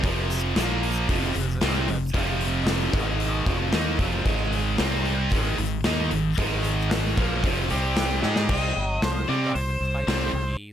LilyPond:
<<
  \new Staff \with { instrumentName = "Lead electric guitar" } { \time 4/4 \key c \minor \tempo 4 = 113 r1 | r1 | r1 | r2 r8 g'4. |
ees''4 c''8 d''8 c''2 | }
  \new Staff \with { instrumentName = "Distorted electric guitar" } { \clef bass \time 4/4 \key c \minor <f, c f>4 <bes, f bes>4 <f, c f>8 <f, c>8 <c g c'>8 <f, c>8 | <f, c f>4. <ees aes>4 <f, c f>8 <ees bes ees'>8 <f, c f>8 | <aes, ees aes>4 <c g c'>4 <aes, ees aes>8 <aes, ees>8 <ees bes ees'>8 <aes, ees>8 | <aes, ees aes>4. <bes, f bes>8 <f, c f>8 <c g c'>4 <aes ees' aes'>8 |
<c g c'>8 r4 <c g c'>8 r4 <c g c'>8 r8 | }
  \new Staff \with { instrumentName = "Distorted electric guitar" } { \clef bass \time 4/4 \key c \minor <f, c f>4 <bes, f bes>4 <f, c f>8 <f, c>8 <c g c'>8 <f, c>8 | <f, c f>4. <aes, ees aes>4 <f, c f>8 <ees bes ees'>8 <f, c f>8 | <aes, ees aes>4 <c g c'>4 <aes, ees aes>8 <aes, ees>8 <ees bes ees'>8 <aes, ees>8 | <aes, ees aes>4. <bes, f bes>8 <f, c f>8 <c g c'>4 <aes ees' aes'>8 |
<c g c'>8 r4 <c g c'>8 r4 <c g c'>8 r8 | }
  \new Staff \with { instrumentName = "Fingered electric bass" } { \clef bass \time 4/4 \key c \minor f,,4 bes,,4 f,,8 f,,8 c,8 f,,8 | f,,4. aes,,4 f,,8 ees,8 f,,8 | aes,,4 c,4 aes,,8 aes,,8 ees,8 aes,,8 | aes,,4. bes,,8 f,,8 c,4 aes,8 |
c,8 g,,8 c,8 c8 c,8 c,8 c,8 c,8 | }
  \new DrumStaff \with { instrumentName = "Drums" } \drummode { \time 4/4 <hho bd>8 hho8 <hho sn>8 hho8 <hho bd>8 hho8 <hho sn>8 hho8 | <hho bd>8 hho8 <hho sn>8 <hho bd>8 hho8 <hho bd>8 <hho sn>8 <hho bd>8 | <hho bd>8 hho8 <hho sn>8 hho8 <hho bd>8 hho8 <hho sn>8 hho8 | <hho bd>8 hho8 <hho sn>8 <hho bd>8 <hho bd>8 hho8 <hho sn>8 sn16 sn16 |
<cymc bd>4 <hho sn>4 hho4 <hho sn>4 | }
>>